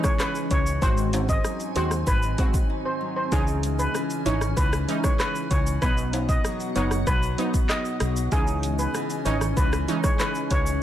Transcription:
Already playing: nylon-string guitar C#3 E3 G#3 D#4, ambient pad E3 C#4 D#5 G#5
0.04 steel pan C#5, kick, cross-stick, shaker
0.19 nylon-string guitar D#4, steel pan B4, cross-stick, clap, shaker
0.35 shaker
0.51 fretless electric bass C#2, nylon-string guitar E3, steel pan C#5, kick, closed hi-hat, shaker
0.66 shaker
0.82 fretless electric bass G#1, nylon-string guitar G#2 D#4, synth stab G#3 C4 F#4, ambient pad C4 F#4 G#5, steel pan C5, kick, shaker
0.97 shaker
1.13 nylon-string guitar C4, closed hi-hat, high timbale, shaker
1.29 steel pan D#5, kick, shaker
1.44 nylon-string guitar F#3, cross-stick, shaker
1.60 shaker
1.75 fretless electric bass D#2, synth stab G#3 C4 F#4, nylon-string guitar D#4, steel pan C5, closed hi-hat, shaker
1.91 cross-stick, shaker
2.07 fretless electric bass G#1, nylon-string guitar D#3, steel pan B4, kick, shaker
2.22 shaker
2.38 synth stab G#3 C4 F#4, nylon-string guitar C4, kick, closed hi-hat, high timbale, shaker
2.54 kick, shaker
2.70 nylon-string guitar D#4
2.85 steel pan C5
3.01 nylon-string guitar F#3
3.16 steel pan C5
3.32 fretless electric bass C#2, nylon-string guitar C#3 D#4, synth stab E3 C#4 D#4, ambient pad E3 C#4 G#5, steel pan G#4, kick, shaker
3.47 shaker
3.63 nylon-string guitar G#3, closed hi-hat, shaker
3.79 steel pan B4, shaker
3.94 nylon-string guitar E3, cross-stick, shaker
4.10 shaker
4.26 fretless electric bass G#1, synth stab E3 C#4 D#4, nylon-string guitar D#4, steel pan C#5, closed hi-hat, shaker
4.41 cross-stick, shaker
4.57 fretless electric bass C#2, nylon-string guitar E3, steel pan B4, kick, shaker
4.73 cross-stick, shaker
4.88 synth stab E3 C#4 D#4, nylon-string guitar G#3, closed hi-hat, shaker
5.04 steel pan C#5, kick, cross-stick, shaker
5.20 nylon-string guitar D#4, steel pan B4, cross-stick, clap, shaker
5.35 shaker
5.51 fretless electric bass C#2, nylon-string guitar E3, steel pan C#5, kick, closed hi-hat, shaker
5.67 shaker
5.82 fretless electric bass B1, nylon-string guitar B2 D#4, synth stab F#3 B3 D#4, ambient pad B3 F#4 F#5, steel pan B4, kick, shaker
5.97 shaker
6.13 nylon-string guitar B3, closed hi-hat, high timbale, shaker
6.29 steel pan D#5, kick, shaker
6.45 nylon-string guitar F#3, cross-stick, shaker
6.60 shaker
6.76 fretless electric bass F#1, synth stab F#3 B3 D#4, nylon-string guitar D#4, steel pan C#5, closed hi-hat, shaker
6.91 cross-stick, shaker
7.07 fretless electric bass B1, nylon-string guitar F#3, steel pan B4, kick, shaker
7.23 shaker
7.38 synth stab F#3 B3 D#4, nylon-string guitar B3, closed hi-hat, high timbale, shaker
7.54 kick, shaker
7.69 nylon-string guitar D#4, steel pan D#5, cross-stick, clap, shaker
7.85 shaker
8.00 fretless electric bass B1, nylon-string guitar F#3, cross-stick, closed hi-hat, shaker
8.16 shaker
8.32 fretless electric bass C#2, nylon-string guitar C#3 D#4, synth stab E3 C#4 D#4, ambient pad E3 C#4 D#5 G#5, steel pan G#4, kick, shaker
8.47 shaker
8.63 nylon-string guitar G#3, closed hi-hat, shaker
8.79 steel pan B4, shaker
8.94 nylon-string guitar E3, cross-stick, shaker
9.10 shaker
9.25 fretless electric bass G#1, synth stab E3 C#4 D#4, nylon-string guitar D#4, steel pan C#5, closed hi-hat, shaker
9.41 cross-stick, shaker
9.57 fretless electric bass C#2, nylon-string guitar E3, steel pan B4, kick, shaker
9.73 cross-stick, shaker
9.88 synth stab E3 C#4 D#4, nylon-string guitar G#3, closed hi-hat, shaker
10.04 steel pan C#5, kick, cross-stick, shaker
10.19 nylon-string guitar D#4, steel pan B4, cross-stick, clap, shaker
10.35 shaker
10.51 fretless electric bass C#2, nylon-string guitar E3, steel pan C#5, kick, closed hi-hat, shaker
10.66 shaker

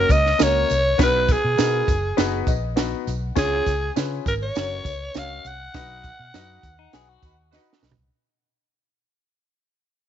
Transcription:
Already playing: upright piano A#3 C#4 F#4 A#4, alto saxophone A#4
0.09 fingered electric bass C#2, vibraphone D#5, alto saxophone D#5, kick, closed hi-hat, tambourine
0.26 snare
0.38 fingered electric bass C#2, upright piano A#3 C#4 F#4 A#4, vibraphone C#5, snare, closed hi-hat, tambourine
0.43 alto saxophone C#5
0.70 fingered electric bass C2, closed hi-hat, tambourine
0.98 fingered electric bass B1, upright piano B3 D#4 F#4 B4, vibraphone B4, kick, snare, closed hi-hat, tambourine
1.03 alto saxophone B4
1.28 vibraphone G#4, kick, closed hi-hat, tambourine
1.32 alto saxophone G#4
1.44 fingered electric bass B2
1.58 fingered electric bass B2, upright piano B3 D#4 F#4 A#4, snare, closed hi-hat, tambourine
1.88 fingered electric bass F#1, kick, closed hi-hat, tambourine
2.17 fingered electric bass F#1, upright piano B3 D#4 F#4 B4, snare, closed hi-hat, tambourine
2.47 fingered electric bass A#1, upright piano D#5, kick, closed hi-hat, tambourine
2.76 upright piano B3 D#4 F#4 B4 F#5, snare, closed hi-hat, tambourine
3.07 fingered electric bass B1, closed hi-hat, tambourine
3.35 fingered electric bass C#2, upright piano C#4 F4 G#4 C#5, vibraphone G#4, alto saxophone G#4, kick, snare, closed hi-hat, tambourine
3.66 fingered electric bass C#2, kick, closed hi-hat, tambourine
3.96 fingered electric bass C#3, upright piano C#4 F4 G#4 B4, snare, closed hi-hat, tambourine
4.26 fingered electric bass G#1, vibraphone A#4, alto saxophone A#4, kick, closed hi-hat, tambourine
4.42 vibraphone C#5, alto saxophone C#5
4.55 fingered electric bass F#1, upright piano C#4 F#4 A#4 C#5, snare, closed hi-hat, tambourine
4.85 fingered electric bass C#2, kick, closed hi-hat, tambourine
5.14 fingered electric bass C#2, upright piano C#4 F#4 A#4 C#5, vibraphone F5, alto saxophone F5, snare, closed hi-hat, tambourine
5.45 fingered electric bass C2, vibraphone F#5, alto saxophone F#5, closed hi-hat, tambourine
5.74 fingered electric bass B1, upright piano D#4 F#4 B4 D#5, kick, snare, closed hi-hat, tambourine
6.04 kick, closed hi-hat, tambourine
6.19 fingered electric bass B2
6.34 fingered electric bass F#2, upright piano D#4 F#4 B4 D#5, snare, closed hi-hat, tambourine
6.63 fingered electric bass D#2, kick, closed hi-hat, tambourine
6.79 clean electric guitar D#4
6.93 fingered electric bass B1, upright piano D#4 F#4 B4 F#5, clean electric guitar G#4, snare, closed hi-hat, tambourine
7.09 clean electric guitar F#4
7.22 fingered electric bass D#2, horn section D#4 F#4 B4, kick, closed hi-hat, tambourine
7.51 horn section D#4 F#4 B4, upright piano D#4 F#4 B4 D#5, snare, tambourine
7.73 snare
7.83 fingered electric bass B1, snare, tambourine
7.91 floor tom
7.97 fingered electric bass C2

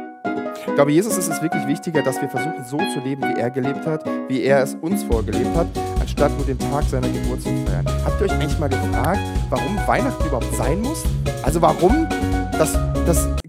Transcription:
Already playing: steel pan F#5
0.25 nylon-string guitar B3 D#4 G#4, steel pan F5
0.36 nylon-string guitar B3 D#4 G#4
0.46 steel pan D#5
0.67 nylon-string guitar B3 D#4 G#4, steel pan B4
1.09 nylon-string guitar G#3 C#4 F4, steel pan C#5
1.31 steel pan F5
1.52 nylon-string guitar G#3 C#4 F4, steel pan F#5
1.95 nylon-string guitar A#3 C#4 F#4, steel pan A#5
2.06 nylon-string guitar A#3 C#4 F#4
2.16 steel pan F#5
2.36 nylon-string guitar A#3 C#4 F#4, steel pan F#5
2.79 nylon-string guitar B3 D#4 F#4, steel pan G#5
3.21 nylon-string guitar B3 D#4 F#4, steel pan F#5
3.63 nylon-string guitar B3 D#4 G#4, steel pan F5
3.74 nylon-string guitar B3 D#4 G#4
3.86 steel pan D#5
4.05 nylon-string guitar B3 D#4 G#4, steel pan C#5
4.48 nylon-string guitar G#3 C#4 F4
4.90 nylon-string guitar G#3 C#4 F4
5.12 upright bass F#2, kick, closed hi-hat
5.32 nylon-string guitar A#3 C#4 F#4, cross-stick, closed hi-hat
5.43 nylon-string guitar A#3 C#4 F#4, closed hi-hat
5.54 kick, closed hi-hat
5.75 upright bass F#2, nylon-string guitar A#3 C#4 F#4, closed hi-hat
5.86 closed hi-hat
5.96 upright bass B1, kick, closed hi-hat
6.17 upright bass B1, nylon-string guitar B3 D#4 F#4, cross-stick, closed hi-hat
6.29 closed hi-hat
6.39 kick, closed hi-hat
6.59 upright bass B1, nylon-string guitar B3 D#4 F#4, closed hi-hat
6.72 closed hi-hat
6.81 upright bass B1, kick, closed hi-hat
7.02 nylon-string guitar B3 D#4 G#4, cross-stick, closed hi-hat
7.14 nylon-string guitar B3 D#4 G#4, closed hi-hat
7.23 kick, closed hi-hat
7.45 upright bass C2, nylon-string guitar B3 D#4 G#4, closed hi-hat
7.56 closed hi-hat
7.66 upright bass C#2, kick, closed hi-hat
7.86 upright bass C#2, nylon-string guitar C#4 F4 G#4, steel pan D#5, cross-stick, closed hi-hat
7.98 closed hi-hat
8.08 steel pan C#5, kick, closed hi-hat
8.29 upright bass C#2, nylon-string guitar C#4 F4 G#4, steel pan F5, closed hi-hat
8.41 closed hi-hat
8.51 upright bass F#2, kick, closed hi-hat
8.71 nylon-string guitar C#4 F#4 A#4, steel pan F#5, cross-stick, closed hi-hat
8.82 nylon-string guitar C#4 F#4 A#4, closed hi-hat
8.93 steel pan F#5, kick, closed hi-hat
9.13 upright bass F#2, nylon-string guitar C#4 F#4 A#4, steel pan G#5, closed hi-hat
9.25 closed hi-hat
9.35 upright bass B1, kick, closed hi-hat
9.55 upright bass B1, nylon-string guitar D#4 F#4 B4, steel pan G#5, cross-stick, closed hi-hat
9.67 closed hi-hat
9.77 steel pan F#5, kick, closed hi-hat
9.98 upright bass B1, nylon-string guitar D#4 F#4 B4, steel pan D#5, closed hi-hat
10.10 closed hi-hat
10.20 upright bass B1, steel pan C#5, kick, closed hi-hat
10.41 nylon-string guitar D#4 G#4 B4, cross-stick, closed hi-hat
10.52 nylon-string guitar D#4 G#4 B4, closed hi-hat
10.63 steel pan B4, kick, cross-stick, closed hi-hat
10.83 upright bass B1, nylon-string guitar D#4 G#4 B4, closed hi-hat
10.95 closed hi-hat
11.05 upright bass C#2, kick, closed hi-hat
11.25 upright bass B2, nylon-string guitar F4 G#4 C#5 F5, cross-stick, closed hi-hat
11.37 closed hi-hat
11.47 upright bass A#2, nylon-string guitar C#5, kick, closed hi-hat
11.67 upright bass G#2, nylon-string guitar F4 G#4 C#5, closed hi-hat
11.79 cross-stick, closed hi-hat
11.89 upright bass F#2, steel pan F#5, kick, closed hi-hat
12.10 nylon-string guitar C#4 F#4 A#4, steel pan F#5, cross-stick, closed hi-hat
12.21 upright bass F#2, nylon-string guitar C#4 F#4 A#4, closed hi-hat
12.32 steel pan F#5, kick, closed hi-hat
12.52 upright bass D#2, nylon-string guitar C#4 F#4 A#4, steel pan F5, closed hi-hat
12.64 cross-stick, closed hi-hat
12.74 upright bass C#2, steel pan D#5, kick, closed hi-hat
12.95 upright bass C#2, nylon-string guitar C#4 F4 G#4, steel pan C#5, closed hi-hat
13.05 nylon-string guitar C#4 F4 G#4, closed hi-hat
13.16 steel pan D#5, kick, closed hi-hat

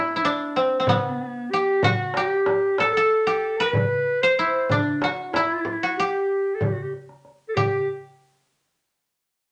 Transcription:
Already playing: koto A3 B3 D4 E4, clarinet E4
0.15 clarinet E4, koto E4
0.22 clarinet D4, koto D4, darbuka ka
0.56 koto C4
0.80 koto C4
0.87 clarinet B3, koto B3, frame drum, darbuka dum
1.51 clarinet G4, koto G4
1.83 clarinet F#4, koto F#4, frame drum, darbuka dum
2.14 clarinet F#4, koto G4, darbuka tek
2.28 clarinet G4
2.46 darbuka tek, frame drum
2.78 clarinet A4, koto A4, darbuka tek, frame drum
2.93 clarinet A4
2.97 koto A4
3.10 darbuka ka
3.27 koto G4
3.57 clarinet A#4, koto B4
3.72 clarinet B4, frame drum, darbuka dum
4.22 clarinet C5, koto C5, darbuka ka
4.39 koto E4
4.69 clarinet D4, koto D4, frame drum, darbuka dum
5.02 koto F#4, darbuka tek, frame drum
5.33 clarinet E4, koto E4, darbuka tek, frame drum
5.65 frame drum
5.83 koto F#4
5.97 clarinet G4, koto G4
6.55 clarinet A4
6.61 clarinet G4, frame drum, darbuka dum
6.73 clarinet F#4
6.83 clarinet G4
6.93 darbuka ka
7.09 darbuka ka
7.25 darbuka ka
7.49 clarinet A4
7.55 clarinet G4, koto G4, frame drum, darbuka dum

